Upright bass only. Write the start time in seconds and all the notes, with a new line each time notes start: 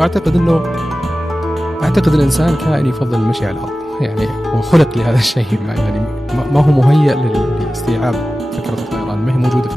Already playing: E2
0.25 B1
1.04 E2
1.83 B1
2.61 A1
3.40 A1
4.19 A1
4.97 A1
5.77 A1
6.56 A1
7.35 A1
8.13 A1
8.92 A1
9.71 A1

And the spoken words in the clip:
أعتقد إنه أعتقد الإنسان كائن يفضل المشي على الأرض يعني وخلق لهذا الشيء ما يعني ما هو مهيئ لاستيعاب فكرة الطيران ما هي موجودة في